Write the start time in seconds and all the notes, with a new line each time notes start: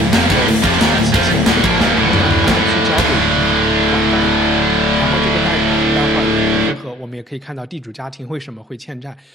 Already playing: D1 D2 A2
0.12 F1 F2 C3 F3, snare, crash
0.28 D1 D2 A2 D3, kick, crash
0.45 D1 D2 A2, crash
0.62 F1 F2 C3 F3, kick, crash
0.79 D#1 D#2 A#2 D#3, snare, crash
0.97 D1 D2 A2, crash
1.13 F1 F2 C3 F3, kick, crash
1.30 D1 D2 A2, crash
1.46 D1 D2 A2 D3, snare, crash
1.62 A#1 A#2 F3 A#3, kick, crash
1.78 D#1 D#2 A#2 D#3, snare
1.96 D1 D2 A2 D3, high tom
2.13 mid tom
2.31 floor tom
2.45 D1 D2 A2 D3, kick, snare
2.49 A3 F4
2.96 D1 D2 A2 D3 A3 F4, kick, crash
3.02 D3